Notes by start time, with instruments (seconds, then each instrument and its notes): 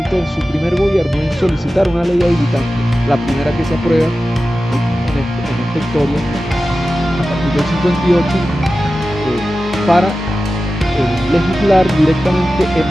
0.05 picked electric bass F1, clean electric guitar A#2 F3 A#3 D4 F4, lead electric guitar D5, kick
0.41 clean electric guitar A#3 D4 F4, kick
0.77 kick
1.13 clean electric guitar A#2 F3 A#3 D4 F4, kick
1.31 snare
1.49 picked electric bass F1, clean electric guitar F3 A#3 D4 F4, kick
1.67 snare
1.85 clean electric guitar A#3 D4 F4, kick
2.03 snare
2.20 picked electric bass A#1, clean electric guitar A#2 F3 A#3 D4 F4, distorted electric guitar A#2 F3 A#3, kick, crash
2.56 distorted electric guitar A#2 F3 A#3, clean electric guitar A#3 D4 F4, closed hi-hat
2.75 picked electric bass A#1
2.92 distorted electric guitar A#2 F3 A#3, clean electric guitar F3 A#3 D4 F4, kick, closed hi-hat
3.28 picked electric bass G1, distorted electric guitar A#2 F3 A#3, clean electric guitar A#2 F3 A#3 D4 F4, snare, closed hi-hat
3.64 distorted electric guitar A#2 F3 A#3, clean electric guitar F3 A#3 D4 F4, closed hi-hat
3.83 picked electric bass A#2
4.00 distorted electric guitar A#2 F3 A#3, closed hi-hat
4.36 picked electric bass A#1, clean electric guitar A#2 F3 A#3 D4 F4, distorted electric guitar A#2 F3 A#3, kick, closed hi-hat
4.71 distorted electric guitar A#2 F3 A#3, clean electric guitar A#3 D4 F4, closed hi-hat
4.90 picked electric bass F1
5.08 distorted electric guitar A#2 F3 A#3, clean electric guitar F3 A#3 D4 F4, kick, closed hi-hat
5.44 picked electric bass A#1, distorted electric guitar A#2 F3 A#3, clean electric guitar A#2 F3 A#3 D4 F4, snare
5.79 distorted electric guitar A#2 F3 A#3, clean electric guitar F3 A#3 D4 F4, snare
5.98 picked electric bass G1, snare
6.16 distorted electric guitar A#2 F3 A#3, snare
6.34 snare
6.51 picked electric bass F1, distorted electric guitar F2 C3 F3, lead electric guitar F4 F5, kick, crash
6.69 picked electric bass A1
6.88 ride
7.23 lead electric guitar D#4 D#5, ride
7.57 picked electric bass C2, distorted electric guitar C3 F3, lead electric guitar D4 D5, snare, ride
7.62 distorted electric guitar F2
7.95 ride
8.29 lead electric guitar F4 F5, ride
8.49 picked electric bass D2
8.63 picked electric bass G#1, distorted electric guitar G#2, lead electric guitar G#5, kick, ride
8.68 distorted electric guitar D#3 G#3, lead electric guitar G#4
8.85 picked electric bass D#2
9.02 picked electric bass G#2, ride
9.38 ride
9.54 lead electric guitar G5
9.73 picked electric bass G#2, distorted electric guitar D#3 G#3, snare, ride
9.77 distorted electric guitar G#2
10.09 ride
10.27 picked electric bass G#1
10.45 ride
10.81 picked electric bass F1, distorted electric guitar F2 C3 F3, lead electric guitar F4 F5, kick, ride
11.00 picked electric bass G#1
11.17 ride
11.53 lead electric guitar D#4 D#5, ride
11.89 picked electric bass C2, distorted electric guitar F2 C3 F3, snare, ride
12.25 lead electric guitar D4 D5, ride
12.61 lead electric guitar F4 F5, ride
12.79 picked electric bass D2